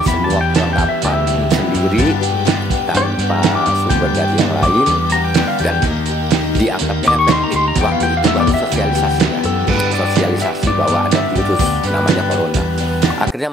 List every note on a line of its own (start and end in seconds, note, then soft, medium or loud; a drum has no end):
0.00 0.31 G4 medium
0.05 0.30 E2 medium
0.05 0.25 E2 loud
0.05 0.31 B2 medium
0.05 0.31 E3 medium
0.05 0.31 G3 medium
0.05 0.31 E4 medium
0.05 0.30 G4 medium
0.05 0.23 B5 medium
0.05 kick loud
0.05 closed hi-hat medium
0.24 0.39 A5 medium
0.30 0.85 E2 medium
0.30 0.54 E3 soft
0.30 0.55 G3 soft
0.30 0.55 E4 medium
0.30 0.55 G4 medium
0.30 closed hi-hat medium
0.41 0.56 G5 medium
0.55 0.79 E2 medium
0.55 0.79 B2 medium
0.55 0.80 E3 medium
0.55 0.80 G3 medium
0.55 1.51 B3 medium
0.55 0.78 E4 medium
0.55 0.78 G4 medium
0.55 0.71 A5 medium
0.55 snare loud
0.55 closed hi-hat medium
0.73 0.88 G5 medium
0.78 1.01 E3 soft
0.78 1.02 G3 soft
0.78 1.03 E4 soft
0.78 1.03 G4 medium
0.78 kick medium
0.78 closed hi-hat medium
0.89 1.03 E5 medium
1.02 1.58 D2 medium
1.02 1.27 E3 medium
1.02 1.28 G3 medium
1.02 1.27 E4 medium
1.02 1.26 G4 medium
1.02 1.97 E5 loud
1.02 closed hi-hat medium
1.27 1.50 E3 soft
1.27 1.51 G3 soft
1.27 1.51 E4 soft
1.27 1.51 G4 medium
1.27 closed hi-hat medium
1.51 1.75 E2 medium
1.51 1.76 B2 medium
1.51 1.75 E3 medium
1.51 1.75 G3 medium
1.51 2.47 B3 medium
1.51 1.74 E4 medium
1.51 1.73 G4 medium
1.51 snare loud
1.51 closed hi-hat medium
1.74 1.93 F#2 medium
1.74 1.98 E3 soft
1.74 1.98 G3 medium
1.74 1.99 E4 medium
1.74 1.98 G4 medium
1.74 closed hi-hat medium
1.94 2.23 G2 medium
1.94 5.78 D4 medium
1.94 5.77 B4 medium
1.94 9.62 G5 medium
1.98 2.72 G2 loud
1.98 2.23 D3 medium
1.98 2.22 G3 medium
1.98 2.21 B3 medium
1.98 2.20 D4 medium
1.98 2.20 G4 medium
1.98 kick loud
1.98 closed hi-hat medium
2.21 2.44 G3 soft
2.21 2.44 B3 soft
2.21 2.45 D4 medium
2.21 2.45 G4 medium
2.21 closed hi-hat medium
2.45 2.71 G2 medium
2.45 2.70 D3 medium
2.45 2.71 G3 medium
2.45 2.71 B3 medium
2.45 2.70 D4 loud
2.45 2.70 G4 medium
2.45 snare loud
2.45 closed hi-hat medium
2.70 2.93 G3 soft
2.70 2.94 B3 soft
2.70 2.95 D4 medium
2.70 2.95 G4 medium
2.70 kick medium
2.70 closed hi-hat medium
2.94 3.13 G2 medium
2.94 3.19 G3 medium
2.94 3.20 B3 medium
2.94 3.19 D4 medium
2.94 3.18 G4 medium
2.94 3.08 D5 loud
2.94 closed hi-hat medium
3.06 3.30 G5 medium
3.18 3.55 G2 medium
3.18 3.43 G3 soft
3.18 3.43 B3 soft
3.18 3.43 D4 soft
3.18 3.43 G4 soft
3.18 closed hi-hat medium
3.30 3.54 A#5 medium
3.43 3.67 G2 medium
3.43 3.68 D3 medium
3.43 3.68 G3 medium
3.43 3.67 B3 medium
3.43 3.67 D4 medium
3.43 3.66 G4 medium
3.43 snare loud
3.43 closed hi-hat medium
3.55 3.91 D6 medium
3.66 3.86 G2 medium
3.66 3.89 G3 soft
3.66 3.89 B3 medium
3.66 3.90 D4 medium
3.66 3.89 G4 medium
3.66 closed hi-hat medium
3.89 4.09 D2 loud
3.89 4.15 G2 medium
3.89 4.15 D3 medium
3.89 4.15 G3 medium
3.89 4.15 B3 medium
3.89 4.15 D4 medium
3.89 4.14 G4 medium
3.89 4.37 G5 loud
3.89 kick loud
3.89 closed hi-hat loud
4.13 4.69 G2 medium
4.13 4.39 D4 soft
4.13 4.40 G4 medium
4.13 closed hi-hat medium
4.17 4.39 G3 soft
4.17 4.39 B3 soft
4.38 4.64 G2 medium
4.38 4.64 D3 medium
4.38 4.64 G3 medium
4.38 4.64 B3 medium
4.38 4.63 D4 medium
4.38 4.62 G4 medium
4.38 snare loud
4.38 closed hi-hat medium
4.62 4.86 G3 soft
4.62 4.87 B3 soft
4.62 4.88 D4 soft
4.62 4.88 G4 medium
4.62 5.10 D6 loud
4.62 kick medium
4.62 closed hi-hat medium
4.86 5.42 E2 medium
4.86 5.12 G3 medium
4.86 5.12 B3 medium
4.86 5.11 D4 medium
4.86 5.10 G4 medium
4.86 closed hi-hat medium
5.10 5.36 B3 medium
5.10 5.36 D4 medium
5.10 5.36 G4 medium
5.10 5.24 A#5 medium
5.10 closed hi-hat medium
5.14 5.36 G3 soft
5.24 5.48 G5 medium
5.34 5.60 G2 medium
5.34 5.60 D3 medium
5.34 5.61 G3 medium
5.34 5.60 B3 loud
5.34 5.59 D4 medium
5.34 5.58 G4 loud
5.34 snare loud
5.34 closed hi-hat medium
5.48 5.60 F5 medium
5.59 5.78 E2 medium
5.59 5.83 G3 soft
5.59 5.84 B3 medium
5.59 5.84 D4 medium
5.59 5.84 G4 medium
5.59 5.84 G5 loud
5.59 closed hi-hat medium
5.82 6.56 D#2 loud
5.82 6.08 D#3 medium
5.82 6.08 A#3 medium
5.82 7.74 D#4 medium
5.82 6.09 D#4 medium
5.82 6.08 G4 medium
5.82 7.75 A#4 medium
5.82 kick loud
5.82 closed hi-hat medium
6.06 6.32 G4 medium
6.06 closed hi-hat medium
6.10 6.30 A#3 medium
6.10 6.31 D#4 soft
6.31 6.56 D#3 medium
6.31 6.56 A#3 medium
6.31 6.56 D#4 medium
6.31 6.55 G4 loud
6.31 snare loud
6.31 closed hi-hat medium
6.55 6.80 A#3 soft
6.55 6.80 D#4 soft
6.55 6.80 G4 medium
6.55 kick medium
6.55 closed hi-hat medium
6.79 6.99 D#2 medium
6.79 7.04 D#3 medium
6.79 7.05 A#3 medium
6.79 7.04 D#4 medium
6.79 7.03 G4 medium
6.79 closed hi-hat medium
7.03 7.42 D#2 medium
7.03 7.28 A#3 soft
7.03 7.28 D#4 medium
7.03 7.28 G4 medium
7.03 closed hi-hat medium
7.08 7.18 D6 medium
7.19 7.29 C#6 loud
7.28 7.52 D#3 medium
7.28 7.53 A#3 medium
7.28 7.52 D#4 medium
7.28 7.51 G4 medium
7.28 snare loud
7.28 closed hi-hat medium
7.32 7.42 C6 medium
7.44 7.54 A#5 medium
7.52 7.71 D2 medium
7.52 7.77 A#3 medium
7.52 7.77 D#4 medium
7.52 7.76 G4 medium
7.52 closed hi-hat medium
7.56 7.66 C6 medium
7.68 7.78 A#5 loud
7.74 7.94 E2 loud
7.74 8.01 E2 medium
7.74 8.01 B2 medium
7.74 8.01 G3 medium
7.74 9.65 E4 medium
7.74 9.66 B4 medium
7.74 kick loud
7.74 closed hi-hat loud
7.78 8.01 E3 medium
7.78 8.00 B3 medium
7.78 7.99 G4 medium
7.78 7.90 G5 loud
7.92 8.02 F5 medium
7.99 8.55 E2 medium
7.99 8.23 E3 soft
7.99 8.23 G3 medium
7.99 8.24 B3 medium
7.99 8.24 G4 medium
7.99 8.13 G5 loud
7.99 closed hi-hat medium
8.17 8.26 F5 medium
8.24 8.48 E2 medium
8.24 8.48 B2 medium
8.24 8.48 E3 medium
8.24 8.48 G3 medium
8.24 8.47 B3 medium
8.24 8.47 G4 medium
8.24 snare loud
8.24 closed hi-hat medium
8.28 8.38 E5 medium
8.40 8.50 D5 medium
8.47 8.71 E3 soft
8.47 8.72 G3 soft
8.47 8.72 B3 soft
8.47 8.72 G4 soft
8.47 kick loud
8.47 closed hi-hat medium
8.54 8.74 E5 medium
8.72 9.27 D2 medium
8.72 8.96 E3 medium
8.72 8.96 G3 medium
8.72 8.96 B3 medium
8.72 8.95 G4 medium
8.72 closed hi-hat medium
8.76 9.21 G5 loud
8.95 9.19 E3 soft
8.95 9.20 G3 soft
8.95 9.20 B3 medium
8.95 9.20 G4 medium
8.95 closed hi-hat medium
9.20 9.44 E2 medium
9.20 9.45 B2 medium
9.20 9.44 E3 medium
9.20 9.45 G3 medium
9.20 9.44 B3 medium
9.20 9.44 G4 medium
9.20 snare loud
9.20 closed hi-hat medium
9.44 9.62 F#2 medium
9.44 9.67 E3 medium
9.44 9.66 G3 medium
9.44 9.66 B3 medium
9.44 9.68 G4 medium
9.44 9.69 A4 medium
9.44 closed hi-hat medium
9.67 9.92 G2 medium
9.67 10.41 G2 loud
9.67 9.92 D3 medium
9.67 9.92 G3 medium
9.67 9.92 B3 medium
9.67 9.91 D4 medium
9.67 9.90 G4 medium
9.67 9.94 B4 medium
9.67 kick loud
9.67 crash loud
9.71 10.90 G2 medium
9.91 10.14 G3 soft
9.91 10.15 B3 soft
9.91 10.15 D4 soft
9.91 10.15 G4 soft
9.91 10.38 D5 loud
9.91 closed hi-hat medium
10.14 10.39 G2 medium
10.14 10.40 D3 medium
10.14 10.40 G3 medium
10.14 10.40 B3 medium
10.14 10.39 D4 medium
10.14 10.38 G4 medium
10.14 snare loud
10.14 closed hi-hat medium
10.39 10.61 G3 soft
10.39 10.63 B3 soft
10.39 10.64 D4 soft
10.39 10.64 G4 medium
10.39 10.48 E5 loud
10.39 closed hi-hat medium
10.63 10.82 G2 medium
10.63 10.87 G3 medium
10.63 10.88 B3 medium
10.63 10.87 D4 medium
10.63 10.86 G4 medium
10.63 kick medium
10.63 closed hi-hat medium
10.67 12.55 G3 medium
10.67 11.11 D5 loud
10.88 11.25 G2 medium
10.88 11.10 G3 soft
10.88 11.11 B3 soft
10.88 11.11 D4 soft
10.88 11.11 G4 soft
10.88 closed hi-hat medium
11.11 11.36 G2 medium
11.11 11.36 D3 medium
11.11 11.36 G3 medium
11.11 11.36 B3 medium
11.11 11.36 D4 medium
11.11 11.35 G4 medium
11.11 11.38 E5 medium
11.11 snare loud
11.11 closed hi-hat medium
11.35 11.54 G2 medium
11.35 11.59 G3 soft
11.35 11.59 B3 soft
11.35 11.59 D4 medium
11.35 11.60 G4 medium
11.35 11.87 D5 loud
11.35 kick medium
11.35 closed hi-hat medium
11.59 11.78 D2 loud
11.59 11.84 G2 medium
11.59 11.84 D3 medium
11.59 11.84 G3 medium
11.59 11.84 B3 medium
11.59 11.83 D4 medium
11.59 11.82 G4 medium
11.59 kick loud
11.59 closed hi-hat medium
11.83 12.39 G2 medium
11.83 12.07 G3 soft
11.83 12.07 B3 soft
11.83 12.08 D4 soft
11.83 12.08 G4 medium
11.83 closed hi-hat medium
11.87 12.10 B4 medium
12.08 12.32 G2 medium
12.08 12.32 D3 medium
12.08 12.32 G3 medium
12.08 12.32 B3 medium
12.08 12.32 D4 medium
12.08 12.30 G4 medium
12.08 13.02 B4 medium
12.08 snare loud
12.08 closed hi-hat medium
12.31 12.53 G3 soft
12.31 12.54 B3 medium
12.31 12.55 D4 soft
12.31 12.55 G4 medium
12.31 closed hi-hat medium
12.54 13.10 E2 medium
12.54 12.79 G3 medium
12.54 12.79 B3 medium
12.54 12.79 D4 medium
12.54 12.78 G4 medium
12.54 kick medium
12.54 closed hi-hat medium
12.78 13.01 G3 soft
12.78 13.01 B3 medium
12.78 13.02 D4 medium
12.78 13.02 G4 medium
12.78 closed hi-hat medium
13.02 13.27 G2 medium
13.02 13.27 D3 medium
13.02 13.27 G3 medium
13.02 13.27 B3 loud
13.02 13.26 D4 loud
13.02 13.26 G4 loud
13.02 snare loud
13.02 closed hi-hat medium
13.27 13.30 D2 medium
13.27 13.30 G4 medium
13.27 kick medium
13.27 closed hi-hat medium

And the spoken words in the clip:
semua perlengkapan sendiri tanpa sumber dari yang lain dan dianggapnya efektif. Waktu itu baru sosialisasi ya, sosialisasi bahwa ada virus namanya corona. Akhirnya